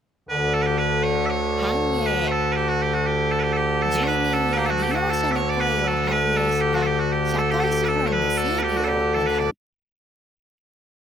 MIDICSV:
0, 0, Header, 1, 2, 480
1, 0, Start_track
1, 0, Key_signature, 2, "major"
1, 0, Tempo, 508044
1, 245, Time_signature, 2, 2, 24, 8
1, 8989, End_track
2, 0, Start_track
2, 0, Title_t, "Bagpipes"
2, 0, Program_c, 0, 109
2, 273, Note_on_c, 0, 38, 89
2, 273, Note_on_c, 0, 50, 89
2, 273, Note_on_c, 0, 71, 73
2, 507, Note_off_c, 0, 71, 0
2, 507, Note_on_c, 0, 69, 78
2, 584, Note_off_c, 0, 69, 0
2, 584, Note_on_c, 0, 71, 65
2, 623, Note_off_c, 0, 71, 0
2, 623, Note_on_c, 0, 67, 65
2, 737, Note_off_c, 0, 67, 0
2, 737, Note_on_c, 0, 71, 77
2, 974, Note_off_c, 0, 71, 0
2, 974, Note_on_c, 0, 73, 76
2, 1186, Note_off_c, 0, 73, 0
2, 1186, Note_on_c, 0, 76, 80
2, 1224, Note_off_c, 0, 76, 0
2, 1224, Note_on_c, 0, 73, 80
2, 1948, Note_off_c, 0, 73, 0
2, 1948, Note_on_c, 0, 71, 65
2, 2150, Note_off_c, 0, 71, 0
2, 2150, Note_on_c, 0, 73, 80
2, 2188, Note_off_c, 0, 73, 0
2, 2188, Note_on_c, 0, 69, 80
2, 2381, Note_off_c, 0, 69, 0
2, 2381, Note_on_c, 0, 71, 70
2, 2417, Note_off_c, 0, 71, 0
2, 2417, Note_on_c, 0, 67, 70
2, 2535, Note_off_c, 0, 67, 0
2, 2535, Note_on_c, 0, 66, 70
2, 2664, Note_off_c, 0, 66, 0
2, 2664, Note_on_c, 0, 67, 73
2, 2776, Note_off_c, 0, 67, 0
2, 2776, Note_on_c, 0, 66, 63
2, 2892, Note_off_c, 0, 66, 0
2, 2892, Note_on_c, 0, 67, 72
2, 3127, Note_off_c, 0, 67, 0
2, 3127, Note_on_c, 0, 69, 76
2, 3207, Note_off_c, 0, 69, 0
2, 3207, Note_on_c, 0, 71, 70
2, 3239, Note_off_c, 0, 71, 0
2, 3239, Note_on_c, 0, 67, 70
2, 3329, Note_off_c, 0, 67, 0
2, 3329, Note_on_c, 0, 69, 78
2, 3368, Note_off_c, 0, 69, 0
2, 3368, Note_on_c, 0, 67, 78
2, 3607, Note_off_c, 0, 67, 0
2, 3607, Note_on_c, 0, 69, 84
2, 3812, Note_off_c, 0, 69, 0
2, 3812, Note_on_c, 0, 73, 73
2, 3849, Note_off_c, 0, 73, 0
2, 3849, Note_on_c, 0, 71, 73
2, 4094, Note_off_c, 0, 71, 0
2, 4094, Note_on_c, 0, 69, 87
2, 4281, Note_off_c, 0, 69, 0
2, 4281, Note_on_c, 0, 71, 82
2, 4321, Note_off_c, 0, 71, 0
2, 4321, Note_on_c, 0, 67, 82
2, 4398, Note_off_c, 0, 67, 0
2, 4398, Note_on_c, 0, 69, 81
2, 4439, Note_off_c, 0, 69, 0
2, 4439, Note_on_c, 0, 66, 81
2, 4560, Note_off_c, 0, 66, 0
2, 4560, Note_on_c, 0, 67, 75
2, 4637, Note_off_c, 0, 67, 0
2, 4637, Note_on_c, 0, 69, 70
2, 4677, Note_off_c, 0, 69, 0
2, 4677, Note_on_c, 0, 66, 70
2, 4816, Note_off_c, 0, 66, 0
2, 4816, Note_on_c, 0, 69, 73
2, 5022, Note_off_c, 0, 69, 0
2, 5022, Note_on_c, 0, 76, 91
2, 5060, Note_off_c, 0, 76, 0
2, 5060, Note_on_c, 0, 73, 91
2, 5191, Note_off_c, 0, 73, 0
2, 5191, Note_on_c, 0, 74, 86
2, 5294, Note_off_c, 0, 74, 0
2, 5294, Note_on_c, 0, 71, 81
2, 5550, Note_off_c, 0, 71, 0
2, 5550, Note_on_c, 0, 69, 75
2, 5742, Note_off_c, 0, 69, 0
2, 5742, Note_on_c, 0, 73, 86
2, 5778, Note_off_c, 0, 73, 0
2, 5778, Note_on_c, 0, 71, 86
2, 6015, Note_off_c, 0, 71, 0
2, 6015, Note_on_c, 0, 69, 81
2, 6240, Note_off_c, 0, 69, 0
2, 6240, Note_on_c, 0, 67, 82
2, 6373, Note_off_c, 0, 67, 0
2, 6373, Note_on_c, 0, 66, 75
2, 6446, Note_off_c, 0, 66, 0
2, 6446, Note_on_c, 0, 69, 77
2, 6479, Note_off_c, 0, 69, 0
2, 6479, Note_on_c, 0, 67, 77
2, 6607, Note_off_c, 0, 67, 0
2, 6607, Note_on_c, 0, 66, 64
2, 6728, Note_off_c, 0, 66, 0
2, 6728, Note_on_c, 0, 67, 73
2, 6973, Note_off_c, 0, 67, 0
2, 6973, Note_on_c, 0, 69, 88
2, 7088, Note_off_c, 0, 69, 0
2, 7088, Note_on_c, 0, 67, 71
2, 7175, Note_off_c, 0, 67, 0
2, 7175, Note_on_c, 0, 69, 76
2, 7211, Note_off_c, 0, 69, 0
2, 7211, Note_on_c, 0, 67, 76
2, 7409, Note_off_c, 0, 67, 0
2, 7409, Note_on_c, 0, 71, 72
2, 7447, Note_off_c, 0, 71, 0
2, 7447, Note_on_c, 0, 69, 72
2, 7621, Note_off_c, 0, 69, 0
2, 7621, Note_on_c, 0, 73, 53
2, 7676, Note_off_c, 0, 73, 0
2, 7676, Note_on_c, 0, 71, 75
2, 7911, Note_off_c, 0, 71, 0
2, 7911, Note_on_c, 0, 69, 81
2, 8112, Note_off_c, 0, 69, 0
2, 8112, Note_on_c, 0, 71, 80
2, 8153, Note_off_c, 0, 71, 0
2, 8153, Note_on_c, 0, 67, 80
2, 8284, Note_off_c, 0, 67, 0
2, 8284, Note_on_c, 0, 66, 74
2, 8352, Note_off_c, 0, 66, 0
2, 8352, Note_on_c, 0, 69, 72
2, 8388, Note_off_c, 0, 69, 0
2, 8388, Note_on_c, 0, 67, 72
2, 8635, Note_off_c, 0, 67, 0
2, 8635, Note_on_c, 0, 69, 66
2, 8751, Note_off_c, 0, 69, 0
2, 8751, Note_on_c, 0, 71, 62
2, 8869, Note_off_c, 0, 71, 0
2, 8869, Note_on_c, 0, 74, 76
2, 8989, Note_off_c, 0, 38, 0
2, 8989, Note_off_c, 0, 50, 0
2, 8989, Note_off_c, 0, 74, 0
2, 8989, End_track
0, 0, End_of_file